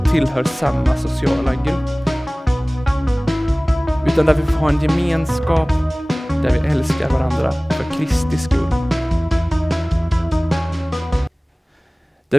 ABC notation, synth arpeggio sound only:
X:1
M:7/4
L:1/8
Q:1/4=149
K:Bmix
V:1 name="Synth arpeggio sound"
D2 B, C D2 C B, C2 D C B,2 | C B, E2 E D E2 E D C2 B, B, | D2 B, C D2 C B, C2 D C B,2 | C B, E2 E D E2 E D C2 B, B, |]